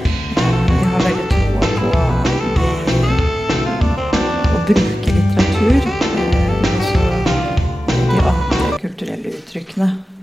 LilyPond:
<<
  \new Staff \with { instrumentName = "Tenor saxophone" } { \time 4/4 \key d \mixolydian \tempo 4 = 192 r4 fis'8 a'8 fis'8 a'8 fis'8 a'8 | g'8 r8 a'8 e'8 a'8 b'8 g'8 a'8 | fis'8 r4 a'2 f'8 | d'8 c'8 d'2 r4 |
r4 g'8 a'8 g'8 g'8 a'8 g'8 | g'8 a'8 g'8 g'8 a'8 g'8 f'4 | r4 \tuplet 3/2 { r4 b'8 fis'8 b'8 b'8 fis'8 b'8 d''8 } | }
  \new Staff \with { instrumentName = "Steel-string acoustic guitar" } { \time 4/4 \key d \mixolydian << { r4 <d a c' fis'>8 <c' fis'>8 r2 | r4 <g b f'>8 <b f'>8 r2 | r4 <d a c' fis'>8 <c' fis'>8 r4 <d a c' fis'>8 <c' fis'>8 | r4 <d a c' fis'>8 <c' fis'>8 r2 |
r4 <g b f'>8 <b f'>8 r4 <g b f'>8 <b f'>8 | r4 <f bes d' g'>8 <d' g'>8 r4 <f bes d' g'>8 <d' g'>8 | r4 <d a c' fis'>4 r4 <d a c' fis'>8 <c' fis'>8 | } \\ { d2 e4 fis4 | g2 f4 e4 | d2 a,2 | d2 e4 fis4 |
g2 d2 | g,2 d2 | d2 a,2 | } >> }
  \new Staff \with { instrumentName = "Upright bass" } { \clef bass \time 4/4 \key d \mixolydian d,4 b,,4 c,4 a,,8 r8 | g,,4 a,,4 b,,4 c,4 | d,4 b,,4 a,,8 r8 c,4 | d,4 e,4 fis,8 r8 a,4 |
g,4 f,4 e,4 d,4 | g,,4 a,,4 bes,,4 c,4 | d,4 b,,4 c,4 d,4 | }
  \new DrumStaff \with { instrumentName = "Drums" } \drummode { \time 4/4 <cymc bd>4 <hho sn>4 <hho bd>4 <hho sn>4 | <hho bd>4 <hho sn>4 <hho bd>4 <hho sn>4 | <hho bd>4 <hho sn>4 <hho bd>4 <hho sn>4 | <hho bd>4 <hho sn>4 <hho bd>4 <hho sn>4 |
<hho bd>4 <hho sn>4 <hho bd>4 <hho sn>4 | <hho bd>4 <hho sn>4 <hho bd>4 <hho sn>4 | <hho bd>4 <hho sn>4 <hho bd>4 <hho sn>4 | }
>>